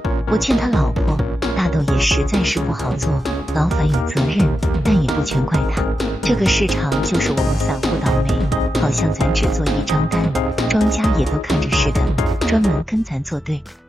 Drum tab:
CC |----------------|----------------|----------------|----------------|
HH |----------------|x-x-x-x-x-x-x-x-|x-x-x-x-x-x-x-x-|x-x-x-x-x-x-x-x-|
SD |----o-------o---|----o-------o---|----o-------o---|----o---o-o-oooo|
T2 |------o--o------|------o--o------|------o--o------|------o---------|
BD |o-----o-o-o-----|o-o-------------|o-----o-o-o-----|o-o-----o-------|

CC |x---------------|----------------|----------------|
HH |x-x-x-x-x-x-x-x-|x-x-x-x-x-x-x-x-|x-x-x-x-x-x-x-x-|
SD |----o-------o---|----o-------o---|----o-------o---|
T2 |------o--o------|------o--o------|------o--o------|
BD |o-----o-o-o-----|o-o-------------|o-----o-o-o-----|